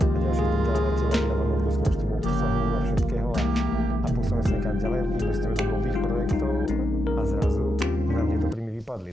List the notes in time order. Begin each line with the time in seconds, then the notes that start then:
Already playing: D#4
0.00 C#2 C#3 D#3 F3 G#3 A#3 F4 G4, kick, closed hi-hat
0.39 G#4
0.75 G#4, closed hi-hat
1.11 A#4, snare, closed hi-hat
1.85 G#1, kick, closed hi-hat
2.23 G1 C#3 F3 G3 A#3 C#4 G4, closed hi-hat
2.97 kick, closed hi-hat
3.34 C2 C3 E3 G#3 A#3 E4 G4, snare, closed hi-hat
3.56 snare
3.72 A#1, high tom
3.90 mid tom
4.07 F#1, closed hi-hat, mid tom
4.27 floor tom
4.45 F1 F3 G3 G#3 C4 D#4 F4 G4 G5, kick, closed hi-hat
4.85 F4
5.20 G1 G#4, closed hi-hat
5.56 G4, finger snap, closed hi-hat
5.95 G3 G#3 D#4 F4
6.29 B1 D#4, kick, closed hi-hat
6.68 A#1 C#3 G#3 A#3 C4 C#4 D#4, closed hi-hat
7.07 A#4
7.42 C#2 G#4, kick, closed hi-hat
7.79 D#2 D#3 G3 C4 C#4 F4 G4 C5, finger snap, closed hi-hat
8.10 D4
8.19 D#4